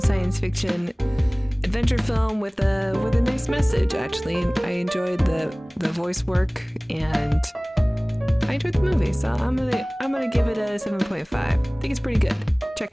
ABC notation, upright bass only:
X:1
M:4/4
L:1/16
Q:"Swing 16ths" 1/4=93
K:Bbdor
V:1 name="Upright bass" clef=bass
A,,,4 z2 G,,,4- G,,, A,,,2 z3 | B,,,6- B,,, =D,,4 B,,, z4 | z6 B,,,4- B,,, =A,,,2 z3 | =A,,,6 ^C,,4- C,, A,,, z4 |
z6 =A,,,4- A,,, ^G,,,2 z3 |]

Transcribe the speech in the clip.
science fiction adventure film with a with a nice message actually, and I enjoyed the the voice work and I enjoyed the movie. So I'm gonna I'm gonna give it a seven point five. I think it's pretty good. Check